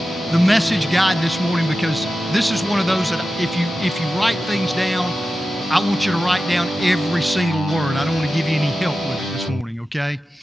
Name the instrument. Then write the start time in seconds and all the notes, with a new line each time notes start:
overdriven electric guitar
Already playing: E3 G3 B3 E4
0.27 A2 E3 A3 C4 E4
0.86 E3 A3 C4 E4
1.17 A2 E3 A3 C4 E4
1.46 E3 A3 C4 E4
2.05 A2 E3 A3 C4 E4
2.64 E3 A3 C4 E4
2.94 A2 E3 A3 C4 E4
3.24 E3 A3 C4 E4
3.82 B2 F#3 B3 D4 F#4
4.42 F#3 B3 D4 F#4
4.71 B2 F#3 B3 D4 F#4
5.01 F#3 B3 D4 F#4
5.60 G2 D3 G3 B3 D4 G4
6.18 G3 B3 D4 G4
6.48 G2 D3 G3 B3 D4 G4
6.78 G3 B3 D4 G4
7.38 G2
7.68 E3
7.98 B3
8.28 G3
8.58 E4
8.87 B3
9.17 G2 G3
9.47 G2